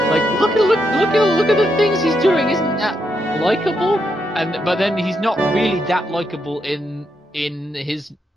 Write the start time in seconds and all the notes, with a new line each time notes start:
Already playing: B4
0.00 F#1 D3 A3
0.36 A2
0.55 A4
0.72 E2 B2 B3 G4
1.10 D5
1.48 C#3 C#5
2.05 B4
2.24 G1 B2 B3 E4
2.62 C#3
2.99 A1 D3 A3 F#4
3.37 E3
3.75 D3 F#3 A4
3.95 G4
4.15 F#4
4.54 A1 C#3 G3 E4
5.36 D2 D3 F#3 D4 D5